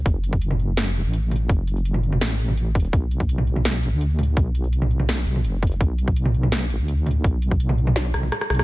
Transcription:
<<
  \new Staff \with { instrumentName = "Wobble bass" } { \clef bass \time 4/4 \key b \dorian \tempo 4 = 167 fis,,2~ fis,,8 e,,16 a,,4~ a,,16 | fis,,2 a,,4. e,,8 | b,,2~ b,,8 a,,16 d,4~ d,16 | b,,2~ b,,8 b,,8 fis,,4 |
b,,2~ b,,8 a,,16 d,4~ d,16 | b,,2~ b,,8 b,,8 r8 b,,8 | }
  \new DrumStaff \with { instrumentName = "Drums" } \drummode { \time 4/4 <hh bd>8 hh16 <hho bd>16 hh16 toml16 hh8 <hh sn>4 hh16 hho16 <hh toml>32 hh16. | <hh bd>8 hh16 hho16 hh16 toml16 hh16 toml16 <hh sn>8 hh16 toml16 hh8 <hh bd>32 hh32 hho16 | <hh bd>8 hh16 <hho bd>16 hh16 toml16 hh16 toml16 <hh sn>8 hh8 hh16 hho16 <hh toml>32 hh16. | <hh bd>8 hh16 hho16 hh16 toml16 hh16 toml16 <hh sn>8 hh16 toml16 hh8 <hh bd>32 hh32 hho16 |
<hh bd>8 hh16 <hho bd>16 hh16 toml16 hh16 toml16 <hh sn>8 hh8 hh16 hho16 <hh toml>32 hh16. | <hh bd>8 hh16 <hho bd>16 hh16 toml16 hh16 toml16 <hh sn>8 <hh ss>16 toml16 <hh ss>16 ss16 <hh ss>32 hh32 <hho ss>16 | }
>>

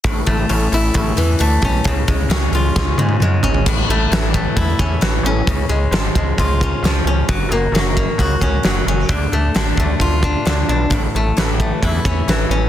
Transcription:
<<
  \new Staff \with { instrumentName = "Steel-string acoustic guitar" } { \time 4/4 \key a \major \tempo 4 = 132 a,8 a8 cis'8 e'8 cis'8 e8 a8 cis'8 | cis8 gis8 cis'8 eis'8 cis'8 cis8 gis8 cis'8 | a,8 a8 e8 a8 e'8 cis'8 e8 cis'8 | cis8 gis8 eis8 gis8 eis'8 cis'8 eis8 cis'8 |
fis8 ais8 fis8 ais8 fis'8 cis'8 fis8 cis'8 | d8 a8 d8 a8 f'8 d'8 d8 d'8 | a,8 a8 e8 a8 e'8 cis'8 e8 cis'8 | }
  \new Staff \with { instrumentName = "Analog synth bass" } { \clef bass \time 4/4 \key a \major a,,8 a,,8 a,,8 a,,8 a,,8 e,8 d,8 b,,8 | cis,8 cis,8 cis,8 cis,8 cis,8 gis,8 fis,8 gis,,8 | a,,8 a,,8 a,,4 e,8 e,8 a,,8 a,,8 | cis,8 cis,8 gis,,8 cis,8 cis,4 cis,8 cis,8 |
fis,,8 fis,,8 fis,,4 cis,8 cis,8 fis,,8 fis,,8 | d,8 d,8 a,,8 d,8 d,4 d,8 b,,8 | a,,8 a,,8 a,,4 e,8 e,8 a,,8 a,,8 | }
  \new DrumStaff \with { instrumentName = "Drums" } \drummode { \time 4/4 <hho bd>8 <hho bd>8 hho8 hho8 <hho bd>8 hho8 hho8 <hho bd>8 | <hho bd>8 <hho bd>8 <hho sn>8 hho8 <bd sn>8 tommh16 tommh16 toml8 tomfh16 tomfh16 | <cymc bd>4 <hho sn>8 bd8 <hho bd>8 bd8 <hho sn>4 | <hho bd>4 <hho sn>8 bd8 <hho bd>8 bd8 <hho sn>4 |
<hho bd>4 <hho sn>8 bd8 <hho bd>8 bd8 <hho sn>4 | <hho bd>4 <hho sn>8 bd8 <hho bd>8 bd8 <hho sn>4 | <hho bd>4 <hho sn>8 bd8 <hho bd>8 bd8 <hho sn>4 | }
>>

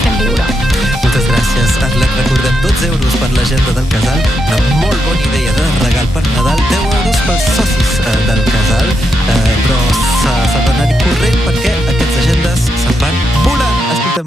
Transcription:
<<
  \new Staff \with { instrumentName = "Lead electric guitar" } { \time 4/4 \tempo 4 = 135 g''16 c''16 bes'16 c''16 g''16 c''16 bes'16 c''16 g''16 c''16 bes'16 c''16 c''4~ | c''2 r2 | r4 g''16 ees''16 c''16 g''16 ees''16 c''16 g''16 ees''16 c''8 c''8~ | c''8 r4. r16 c'''16 bes''16 c'''16 bes''16 g''16 fis''16 f''16 |
g''16 f''16 ees''16 c''16 c''2. | r2 r16 c'''16 bes''16 c'''16 bes''16 g''16 f''16 f''16 | g''16 f''16 ees''16 c''16 bes'2. | r2 c'''4 bes''8 c'''8 | }
  \new Staff \with { instrumentName = "Distorted electric guitar" } { \clef bass \time 4/4 c,16 c,8 e,16 c,16 c,16 c,16 c,16 r16 f,16 c,16 c,16 c,8 c,16 e,16 | c,16 c,16 des,8 c,16 aes,16 c,8 e,16 c,16 c,16 aes,8 c,16 c,16 c,16 | f,16 f,8 a,16 f,16 f,16 f,16 f,16 r16 bes,16 f,16 f,16 f,8 f,16 a,16 | f,16 f,16 fis,8 f,16 des16 f,8 a,16 f,16 f,16 des8 f,16 f,16 f,16 |
f,16 f,8 a,16 f,16 f,16 f,16 f,16 r16 bes,16 f,16 f,16 f,8 f,16 a,16 | f,16 f,16 fis,8 f,16 des16 c16 f,8 a,16 f,8 fis,8 a,8 | bes,16 bes,8 des16 bes,16 bes,16 bes,16 bes,16 r16 e16 bes,16 bes,16 bes,8 bes,16 des16 | bes,16 bes,16 bes,8 bes,16 f16 f16 bes,8 des16 bes,8 bes,8 des8 | }
  \new Staff \with { instrumentName = "Distorted electric guitar" } { \clef bass \time 4/4 c,16 c,8 e,16 c,16 c,16 c,16 c,16 r16 f,16 c,16 c,16 c,8 c,16 e,16 | c,16 c,16 des,8 c,16 aes,16 c,8 e,16 c,16 c,16 aes,8 c,16 c,16 c,16 | f,16 f,8 a,16 f,16 f,16 f,16 f,16 r16 bes,16 f,16 f,16 f,8 f,16 a,16 | f,16 f,16 fis,8 f,16 des16 f,8 a,16 f,16 f,16 des8 f,16 f,16 f,16 |
f,16 f,8 a,16 f,16 f,16 f,16 f,16 r16 bes,16 f,16 f,16 f,8 f,16 a,16 | f,16 f,16 fis,8 f,16 des16 c16 f,8 a,16 f,8 fis,8 a,8 | bes,16 bes,8 des16 bes,16 bes,16 bes,16 bes,16 r16 e16 bes,16 bes,16 bes,8 bes,16 des16 | bes,16 bes,16 bes,8 bes,16 f16 f16 bes,8 des16 bes,8 bes,8 des8 | }
  \new Staff \with { instrumentName = "FM bass" } { \clef bass \time 4/4 c,,16 c,,8 e,,16 c,,16 c,,16 c,,16 c,,16 c,,16 f,,16 c,,16 c,,16 c,,8 c,,16 e,,16 | c,,16 c,,16 des,,8 c,,16 aes,,16 c,,8 e,,16 c,,16 c,,16 aes,,8 c,,16 c,,16 c,,16 | f,,16 f,,8 a,,16 f,,16 f,,16 f,,16 f,,16 f,,16 bes,,16 f,,16 f,,16 f,,8 f,,16 a,,16 | f,,16 f,,16 fis,,8 f,,16 des,16 f,,8 a,,16 f,,16 f,,16 des,8 f,,16 f,,16 f,,16 |
f,,16 f,,8 a,,16 f,,16 f,,16 f,,16 f,,16 f,,16 bes,,16 f,,16 f,,16 f,,8 f,,16 a,,16 | f,,16 f,,16 fis,,8 f,,16 des,16 c,16 f,,8 a,,16 f,,8 fis,,8 a,,8 | bes,,16 bes,,8 des,16 bes,,16 bes,,16 bes,,16 bes,,16 bes,,16 e,16 bes,,16 bes,,16 bes,,8 bes,,16 des,16 | bes,,16 bes,,16 bes,,8 bes,,16 f,16 f,16 bes,,8 des,16 bes,,8 r4 | }
  \new DrumStaff \with { instrumentName = "Drums" } \drummode { \time 4/4 <hho bd>8. bd16 <hho sn>8 bd8 hho16 bd8. <hho sn>8. bd16 | <hho bd>8 bd8 <hho sn>16 bd8. <hho bd>8. bd16 <hho sn>8 bd8 | <hho bd>8. bd16 <hho sn>8 bd8 hho16 bd8. <hho sn>8. bd16 | <hho bd>8 bd8 <hho sn>16 bd8. <hho bd>8. bd16 <hho sn>8 bd8 |
<cymc bd>8. bd16 <hho sn>8 bd8 hho16 bd8. <hho sn>8. bd16 | <hho bd>8 bd8 <hho sn>16 bd8. hho16 bd8. <hho sn>8 bd8 | <hho bd>8. bd16 <hho sn>8 bd8 hho16 bd8. <hho sn>8. bd16 | <hho bd>8 bd8 <hho sn>16 bd8. hho16 bd8. r4 | }
>>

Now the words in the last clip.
fem viure. Moltes gràcies, Arlet. Recordem, 12 euros per l'agenda del casal, una molt bona idea de regal per Nadal, 10 euros pels socis eh, del casal, eh, però s'ha d'anar-hi corrent perquè aquests agendes se'n van volant. Escoltem